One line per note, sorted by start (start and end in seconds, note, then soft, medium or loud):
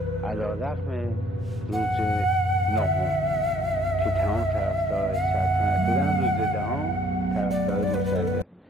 0.00 0.86 B1 medium
0.00 0.85 F#2 medium
0.00 1.28 B2 soft
0.00 0.31 E3 soft
0.00 0.52 B4 medium
0.86 8.42 B1 medium
0.86 8.42 F#2 medium
1.04 8.27 A2 soft
1.73 2.80 F#5 medium
2.77 8.42 D3 soft
2.77 5.12 E5 medium
5.14 7.19 F#5 medium
5.78 8.42 F#3 medium
5.83 8.42 A3 soft
5.87 8.42 B3 soft
7.51 7.70 D5 medium
7.69 7.85 B4 medium
7.83 7.96 D5 medium
7.94 8.04 B4 medium
8.05 8.17 B4 medium
8.16 8.29 A4 medium
8.28 8.42 B4 medium